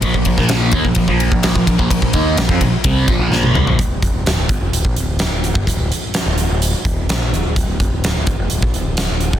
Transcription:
<<
  \new Staff \with { instrumentName = "Overdriven electric guitar" } { \clef bass \time 4/4 \key bes \major \tempo 4 = 127 <bes, f>16 <bes, f>16 <bes, f>16 <bes, f bes>8. <ees bes>16 <bes, f>16 <bes, f>16 <bes, f bes>8 <bes, f>16 <bes, f>16 <bes, f>16 <bes, f>16 <bes, f>16 | <bes, f>16 <bes, f>16 <ees bes ees'>8 <bes, f>16 <f c'>16 <bes, f>16 r16 <c g c'>8 <bes, f>16 <bes, f>16 <bes, f bes>8 <c g>16 <bes, f>16 | r1 | r1 |
r1 | }
  \new Staff \with { instrumentName = "Picked electric bass" } { \clef bass \time 4/4 \key bes \major bes,,16 bes,,16 bes,,16 bes,,8. ees,16 bes,,16 bes,,16 bes,,8 bes,,16 bes,,16 bes,,16 bes,,16 bes,,16 | bes,,16 bes,,16 ees,8 bes,,16 f,16 bes,,16 r16 c,8 bes,,16 bes,,16 bes,,8 c,16 bes,,16 | d,,16 d,,16 f,,16 d,,16 d,,16 d,,16 g,,16 f,,16 d,,16 bes,,16 d,,8. d,,8 g,,16 | d,,16 d,,16 r8. d,,8 d,,8 r16 ees,,8 bes,,8 d,,16 d,,16 |
d,,16 d,,16 f,,16 d,,16 d,,16 d,,16 g,,16 f,,16 d,,16 bes,,16 d,,8. d,,8 g,,16 | }
  \new DrumStaff \with { instrumentName = "Drums" } \drummode { \time 4/4 <bd cymr>16 bd16 <bd cymr>16 <bd sn>16 <cymr sn>8 <bd cymr>16 bd16 <bd cymr>16 bd16 cymr16 bd16 <cymr sn>16 bd16 <bd cymr>16 bd16 | <bd cymr>16 bd16 <bd cymr>8 <cymr sn>16 bd16 <bd cymr>8 <bd cymr>8 <bd cymr>8 sn16 tommh16 toml16 tomfh16 | <hh bd>8 <hh bd>8 <hh sn>8 <hh bd>8 hh16 bd16 hh8 <hh sn>8 hh16 bd16 | <hh bd>8 hh8 <hh sn>8 hh8 hh8 <hh bd>8 <hh sn>8 hh8 |
<hh bd>8 <hh bd>8 <hh sn>8 <hh bd>8 hh16 bd16 hh8 <hh sn>8 hh16 bd16 | }
>>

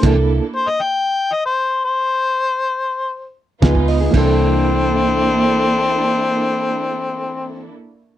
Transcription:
<<
  \new Staff \with { instrumentName = "Harmonica" } { \time 4/4 \key c \mixolydian \tempo 4 = 117 r4 c''16 ees''16 g''4 ees''16 c''8. c''8~ | c''2~ c''8 r4. | c'1~ | c'1 | }
  \new Staff \with { instrumentName = "Reed electric piano" } { \time 4/4 \key c \mixolydian << { r1 | r2. aes''8 ees''8 | r1 | r1 | } \\ { <bes d' e' a'>4 r2. | r2. <ces' ees' f'>4 | <bes d' e' a'>1~ | <bes d' e' a'>1 | } >> }
  \new Staff \with { instrumentName = "String section" } { \time 4/4 \key c \mixolydian <bes d' e' a'>4 r2. | r2. <ees' f' ces''>4 | <bes d' e' a'>1~ | <bes d' e' a'>1 | }
  \new Staff \with { instrumentName = "Clean electric guitar" } { \time 4/4 \key c \mixolydian <e bes d' a'>16 r2. r8. | r2. <f ces' ees' aes'>16 r8 <ces' ees' aes'>16 | <e bes d' a'>1~ | <e bes d' a'>1 | }
  \new Staff \with { instrumentName = "Fingered electric bass" } { \clef bass \time 4/4 \key c \mixolydian c,4 r2. | r2. des,4 | c,1~ | c,1 | }
  \new DrumStaff \with { instrumentName = "Drums" } \drummode { \time 4/4 <cymc hh bd>4 r4 r4 r4 | r4 r4 r4 <hh bd sn>16 bd16 hho8 | <cymc bd>4 r4 r4 r4 | r4 r4 r4 r4 | }
>>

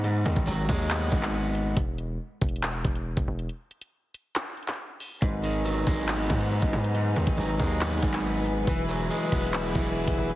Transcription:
<<
  \new Staff \with { instrumentName = "String section" } { \time 4/4 \key gis \minor \tempo 4 = 139 << { r1 | r1 | r1 | <fis gis' b'>1~ |
<fis gis' b'>1~ | <fis gis' b'>1 | } \\ { r1 | r1 | r1 | dis'1~ |
dis'1 | e'1 | } >> }
  \new Staff \with { instrumentName = "Clean electric guitar" } { \clef bass \time 4/4 \key gis \minor <gis, b>8 dis8 fis8 gis8 b8 gis,4. | r1 | r1 | gis,8 dis8 fis8 gis8 b8 gis,4. |
gis,8 dis8 fis8 gis8 b8 gis,4. | e8 fis8 gis8 b8 e'8 e4. | }
  \new Staff \with { instrumentName = "808-style bass" } { \clef bass \time 4/4 \key gis \minor gis,8 dis,16 gis,,16 gis,,8 dis,4 gis,,4. | e,,4 r8 e,,4 e,,8. e,,16 e,,8 | r1 | gis,,4. gis,,4 gis,8. gis,,16 gis,8~ |
gis,8 dis,16 gis,,16 gis,,8 dis,4 gis,,4. | e,,4 r8 e,,4 e,,8. e,,16 e,,8 | }
  \new DrumStaff \with { instrumentName = "Drums" } \drummode { \time 4/4 hh8 hh16 <hh bd>16 r8 <hh bd>8 <hc hh>8 <hh bd>32 hh32 <hc hh>32 hh32 r8 hh8 | <hh bd>8 hh8 \tuplet 3/2 { r16 r16 r16 <hh bd>16 hh16 hh16 } hc8 bd16 hh16 r16 <hh bd>8 hh16 | hh8 hh16 hh16 r8 hh8 <hc hh>8 hh32 hh32 <hc hh>32 hh32 r8 hho8 | <hh bd>8 hh8 \tuplet 3/2 { r16 r16 r16 <hh bd>16 hh16 hh16 } hc8 bd16 hh16 r16 <hh bd>8 hh16 |
hh8 hh16 <hh bd>16 r8 <hh bd>8 <hc hh>8 <hh bd>32 hh32 <hc hh>32 hh32 r8 hh8 | <hh bd>8 hh8 \tuplet 3/2 { r16 r16 r16 <hh bd>16 hh16 hh16 } hc8 bd16 hh16 r16 <hh bd>8 hh16 | }
>>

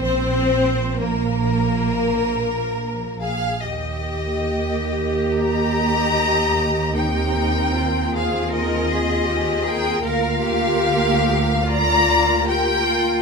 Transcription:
<<
  \new Staff \with { instrumentName = "Violin section" } { \time 4/4 \key ees \major \tempo 4 = 74 c'4 bes2~ bes8 f''8 | ees''2 bes''2 | g''4. f''8 ees''4. g''8 | f''2 bes''4 g''4 | }
  \new Staff \with { instrumentName = "Violin section" } { \time 4/4 \key ees \major c''4 bes'2~ bes'8 aes'8 | g'2 ees''2 | bes'4. aes'8 aes'4. bes'8 | bes'2 d''4 bes'4 | }
  \new Staff \with { instrumentName = "Cello section" } { \time 4/4 \key ees \major c'4 bes2~ bes8 r8 | r2 g'2 | ees'4 f'8 aes'8 bes'8 aes'8 g'8 aes'8 | bes'8 g'4. f'4 g'8 f'8 | }
  \new Staff \with { instrumentName = "Viola section" } { \time 4/4 \key ees \major << { c'4 bes2~ bes8 r8 | g'1~ | g'4 f'2. | f'2 f'2 | } \\ { r1 | bes1 | c'1 | bes2 bes2 | } >> }
  \new Staff \with { instrumentName = "Double bass section" } { \clef bass \time 4/4 \key ees \major bes,,2.~ bes,,8. r16 | ees,1~ | ees,1 | d,1 | }
>>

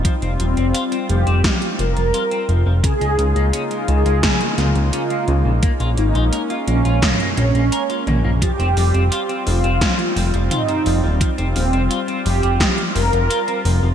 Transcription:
<<
  \new Staff \with { instrumentName = "Analog polysynth" } { \time 4/4 \key f \minor \tempo 4 = 86 ees'8 c'4 g'4 bes'4. | aes'4. aes'4. f'4~ | f'8 ees'4 des'4 des'4. | g'4. f'4. ees'4~ |
ees'8 c'4 g'4 bes'4. | }
  \new Staff \with { instrumentName = "Analog synth pad" } { \time 4/4 \key f \minor << { <c' f'>1 | <des ees' f'>1 | des'1 | <c' f'>1~ |
<c' f'>1 | } \\ { g1 | <aes bes>1~ | <aes bes>1 | g1~ |
g1 | } >> }
  \new Staff \with { instrumentName = "Clean electric guitar" } { \clef bass \time 4/4 \key f \minor f16 c'16 f16 c'16 f'16 c'16 f16 c'16 f16 f16 f16 f16 f'16 c'16 f16 f16 | des16 aes16 des16 aes16 des'16 aes16 des16 aes16 des16 des16 des16 des16 des'16 aes16 des16 des16 | bes16 f'16 bes16 f'16 bes'16 f'16 bes16 f'16 bes16 bes16 bes16 bes16 bes'16 f'16 bes16 bes16 | f16 c'16 f16 c'16 f'16 c'16 f16 c'16 f16 f16 f16 f16 f'16 c'16 f16 f16 |
f16 c'16 f16 c'16 f'16 c'16 f16 c'16 f16 f16 f16 f16 f'16 c'16 f16 f16 | }
  \new Staff \with { instrumentName = "Analog synth bass" } { \clef bass \time 4/4 \key f \minor r16 f,,16 ees,,16 f,,16 r8 f,,16 f,,16 r8 f,,16 f,,16 r8 f,,16 f,,16 | r16 des,16 des,16 des,16 r8 des,16 des,16 r8 des,16 des,16 r8 des,16 bes,,16 | r16 bes,,16 aes,,16 bes,,16 r8 bes,,16 bes,,16 r8 bes,,16 bes,,16 r8 bes,,16 bes,,16 | r16 f,,16 f,,16 f,,16 r8 f,,16 f,,16 r8 f,,16 f,,16 r8 f,,16 ees,,16 |
r16 f,,16 ees,,16 f,,16 r8 f,,16 f,,16 r8 f,,16 f,,16 r8 f,,16 f,,16 | }
  \new DrumStaff \with { instrumentName = "Drums" } \drummode { \time 4/4 <hh bd>16 hh16 hh16 hh16 hh16 hh16 hh16 hh16 <hh bd sn>16 hh16 hh16 hh16 hh16 hh16 hh8 | <hh bd>16 hh16 hh16 hh16 hh16 hh16 hh16 hh16 <hh bd sn>16 hh16 <hh sn>16 hh16 hh16 hh16 hh8 | <hh bd>16 hh16 hh16 hh16 hh16 hh16 hh16 hh16 <hh bd sn toml>16 hh16 hh16 hh16 hh16 hh16 <hh toml>8 | <hh bd>16 hh16 hho16 hh16 hh16 hh16 hho16 hh16 <hh bd sn>16 hh16 hho16 hh16 <hh toml>16 hh16 hho8 |
<hh bd>16 hh16 hho16 hh16 hh16 hh16 hho16 hh16 <hh bd sn>16 hh16 hho16 hh16 hh16 hh16 hho8 | }
>>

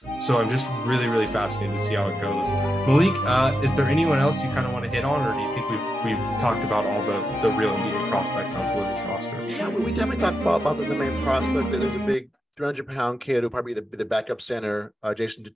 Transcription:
<<
  \new Staff \with { instrumentName = "Flute section" } { \time 3/4 \key c \minor \tempo 4 = 149 g''8 aes''8 bes''8 c'''8 bes''8 aes''8~ | aes''8 g''8 f''8 ees''8 f''8 aes''8 | g''8 b''8 c'''8 d'''8 c'''8 f''8 | aes''4 g''4 r4 |
g''8 aes''8 bes''8 c'''8 bes''8 aes''8~ | aes''8 g''8 f''8 ees''8 f''8 aes''8 | \key ees \major g''8 aes''8 bes''8 c'''8 aes''8 ees''8 | g''4 f''4 r4 |
r2. | r2. | }
  \new Staff \with { instrumentName = "Violin section" } { \time 3/4 \key c \minor r4 g'4 ees''4 | c''4 c''2 | d''2 c''4 | ees''2~ ees''8 r8 |
c''4 d''4 ees''4 | c''4 d''4 c''4 | \key ees \major ees''2. | d''2~ d''8 r8 |
r4 <g' ees''>4 <g' ees''>4 | r4 <aes' ees''>4 <aes' ees''>4 | }
  \new Staff \with { instrumentName = "Violin section" } { \time 3/4 \key c \minor ees''2 bes'4 | c''4 c''2 | b'4 b'4 c''4 | c''2 d''8 r8 |
c''4 g'4 bes'4 | c''2 bes'4 | \key ees \major aes'2 aes'4 | bes'2~ bes'8 aes'8 |
bes'8 c''8 d''8 c''8 bes'8 ees''8 | c''8 d''8 c''8 bes'8 aes'8 r8 | }
  \new Staff \with { instrumentName = "Viola section" } { \time 3/4 \key c \minor << { ees'4 g'2 | f'4 aes'4 aes'4 | g'4 f'4 ees'4 | ees'2 d'8 r8 |
ees'4 g'4 g'4 | f'2 f'4 | \key ees \major ees'4 d'4 ees'4 | f'4 d'8 ees'8 f'8 <f g'>8 |
g8 aes8 bes8 aes8 g8 c'8 | aes8 bes8 aes8 g8 ees8 r8 | } \\ { ees'4 d'2 | c'8 bes4. c'4 | b4 d'4 c'4 | c'2 b8 r8 |
ees'4 ees'4 d'4 | c'8 bes8 c'4 d'4 | c'4 bes4 c'4 | d'4 r2 |
r2. | r2. | } >> }
  \new Staff \with { instrumentName = "Cello section" } { \clef bass \time 3/4 \key c \minor c2 bes,4 | aes,2 f,4 | g,2 aes,4 | g,2 g,8 r8 |
c2 bes,4 | aes,2 bes,4 | \key ees \major c2. | bes,2~ bes,8 aes8 |
bes8 c'8 d'8 c'8 bes8 ees'8 | c'8 d'8 c'8 bes8 aes8 r8 | }
  \new Staff \with { instrumentName = "Double bass section" } { \clef bass \time 3/4 \key c \minor c,4 r2 | aes,,4 r2 | g,,4 r4 aes,,4 | g,,4 r4 g,,8 r8 |
c,4 r2 | aes,,4 r2 | \key ees \major c,4 r2 | bes,,4 r2 |
ees,4 r2 | ees,4 r2 | }
>>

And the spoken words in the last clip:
So I'm just really really fascinated to see how it goes. Malik, uh, is there anyone else you kind of want to hit on, or do you think we've we've talked about all the the real NBA prospects on Florida's roster? Yeah, we definitely talked about about the, the main prospects. That there's a big 300 pound kid who probably the, the backup center, uh, Jason